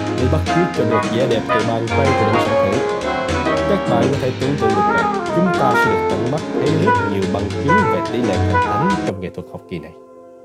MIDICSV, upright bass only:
0, 0, Header, 1, 3, 480
1, 0, Start_track
1, 0, Tempo, 281030
1, 1296, Time_signature, 4, 2, 24, 8
1, 15543, End_track
2, 0, Start_track
2, 0, Title_t, "Upright bass"
2, 0, Program_c, 0, 32
2, 0, Note_on_c, 0, 44, 100
2, 309, Note_off_c, 0, 44, 0
2, 329, Note_on_c, 0, 41, 81
2, 793, Note_off_c, 0, 41, 0
2, 803, Note_on_c, 0, 39, 94
2, 1259, Note_off_c, 0, 39, 0
2, 1270, Note_on_c, 0, 32, 83
2, 1731, Note_off_c, 0, 32, 0
2, 1741, Note_on_c, 0, 35, 101
2, 2020, Note_off_c, 0, 35, 0
2, 2242, Note_on_c, 0, 37, 92
2, 2413, Note_off_c, 0, 37, 0
2, 2413, Note_on_c, 0, 35, 56
2, 2555, Note_off_c, 0, 35, 0
2, 2566, Note_on_c, 0, 32, 68
2, 2720, Note_off_c, 0, 32, 0
2, 2730, Note_on_c, 0, 34, 103
2, 3189, Note_off_c, 0, 34, 0
2, 3199, Note_on_c, 0, 30, 100
2, 3668, Note_off_c, 0, 30, 0
2, 3679, Note_on_c, 0, 32, 105
2, 4147, Note_off_c, 0, 32, 0
2, 4157, Note_on_c, 0, 34, 81
2, 4321, Note_off_c, 0, 34, 0
2, 4321, Note_on_c, 0, 30, 57
2, 4456, Note_off_c, 0, 30, 0
2, 4467, Note_on_c, 0, 29, 62
2, 4612, Note_off_c, 0, 29, 0
2, 4623, Note_on_c, 0, 36, 86
2, 5105, Note_off_c, 0, 36, 0
2, 5126, Note_on_c, 0, 38, 86
2, 5289, Note_on_c, 0, 36, 63
2, 5315, Note_off_c, 0, 38, 0
2, 5447, Note_off_c, 0, 36, 0
2, 5457, Note_on_c, 0, 33, 62
2, 5584, Note_off_c, 0, 33, 0
2, 5595, Note_on_c, 0, 40, 103
2, 6071, Note_off_c, 0, 40, 0
2, 6088, Note_on_c, 0, 39, 85
2, 6552, Note_off_c, 0, 39, 0
2, 6563, Note_on_c, 0, 43, 84
2, 7031, Note_off_c, 0, 43, 0
2, 7042, Note_on_c, 0, 44, 92
2, 7508, Note_off_c, 0, 44, 0
2, 7518, Note_on_c, 0, 41, 91
2, 7993, Note_off_c, 0, 41, 0
2, 8004, Note_on_c, 0, 39, 87
2, 8470, Note_off_c, 0, 39, 0
2, 8481, Note_on_c, 0, 37, 89
2, 8954, Note_off_c, 0, 37, 0
2, 8977, Note_on_c, 0, 36, 89
2, 9433, Note_off_c, 0, 36, 0
2, 9443, Note_on_c, 0, 34, 100
2, 9712, Note_off_c, 0, 34, 0
2, 9923, Note_on_c, 0, 29, 79
2, 10395, Note_off_c, 0, 29, 0
2, 10406, Note_on_c, 0, 36, 87
2, 10866, Note_off_c, 0, 36, 0
2, 10876, Note_on_c, 0, 34, 93
2, 11352, Note_off_c, 0, 34, 0
2, 11363, Note_on_c, 0, 32, 98
2, 11835, Note_off_c, 0, 32, 0
2, 11850, Note_on_c, 0, 44, 87
2, 12311, Note_off_c, 0, 44, 0
2, 12321, Note_on_c, 0, 41, 94
2, 12794, Note_off_c, 0, 41, 0
2, 12813, Note_on_c, 0, 42, 89
2, 13280, Note_off_c, 0, 42, 0
2, 13292, Note_on_c, 0, 45, 93
2, 13760, Note_off_c, 0, 45, 0
2, 13772, Note_on_c, 0, 47, 79
2, 14225, Note_off_c, 0, 47, 0
2, 14236, Note_on_c, 0, 42, 90
2, 14708, Note_off_c, 0, 42, 0
2, 14718, Note_on_c, 0, 40, 85
2, 15193, Note_off_c, 0, 40, 0
2, 15203, Note_on_c, 0, 39, 96
2, 15354, Note_on_c, 0, 35, 59
2, 15380, Note_off_c, 0, 39, 0
2, 15509, Note_off_c, 0, 35, 0
2, 15543, End_track
3, 0, Start_track
3, 0, Title_t, "Muted upright bass strokes"
3, 2052, Note_on_c, 9, 29, 41
3, 2223, Note_off_c, 9, 29, 0
3, 9735, Note_on_c, 9, 29, 36
3, 9905, Note_off_c, 9, 29, 0
3, 15543, End_track
0, 0, End_of_file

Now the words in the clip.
để bắt chước cho được vẻ đẹp từ bàn tay của đấng sáng thế. Các bạn có thể tưởng tượng được rằng chúng ta sẽ được tận mắt thấy rất nhiều bằng chứng về tỷ lệ thần thánh trong nghệ thuật học kỳ này.